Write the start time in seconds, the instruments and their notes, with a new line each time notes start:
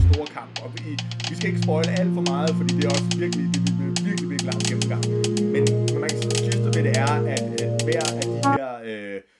Already playing: sub bass F2
0.13 synth drone A#2 F3, closed hi-hat
0.26 closed hi-hat
0.56 closed hi-hat
0.77 closed hi-hat
0.99 closed hi-hat
1.11 closed hi-hat
1.20 closed hi-hat
1.24 closed hi-hat
1.27 closed hi-hat
1.41 closed hi-hat
1.62 closed hi-hat
1.84 closed hi-hat
1.96 closed hi-hat
2.26 closed hi-hat
2.47 closed hi-hat
2.69 closed hi-hat
2.82 closed hi-hat
2.90 closed hi-hat
2.94 closed hi-hat
2.97 closed hi-hat
3.11 closed hi-hat
3.33 closed hi-hat
3.54 synth drone G#3, closed hi-hat
3.67 closed hi-hat
3.96 closed hi-hat
4.18 closed hi-hat
4.39 closed hi-hat
4.52 closed hi-hat
4.60 closed hi-hat
4.65 closed hi-hat
4.67 closed hi-hat
4.82 closed hi-hat
5.03 closed hi-hat
5.24 closed hi-hat
5.37 closed hi-hat
5.67 closed hi-hat
5.88 closed hi-hat
6.09 closed hi-hat
6.22 closed hi-hat
6.31 closed hi-hat
6.35 closed hi-hat
6.38 closed hi-hat
6.52 closed hi-hat
6.73 closed hi-hat
6.94 synth drone F3, closed hi-hat
7.07 closed hi-hat
7.37 closed hi-hat
7.58 closed hi-hat
7.79 closed hi-hat
7.92 closed hi-hat
8.01 closed hi-hat
8.05 closed hi-hat
8.08 closed hi-hat
8.22 closed hi-hat
8.43 duduk C#4, closed hi-hat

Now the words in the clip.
store kamp. Og vi, vi skal ikke spoile alt for meget, fordi det er også virkelig, det bliver virkelig, virkelig lang gennemgang. Men, men man kan sige, at gist ved det er, at, at hver af de her øh,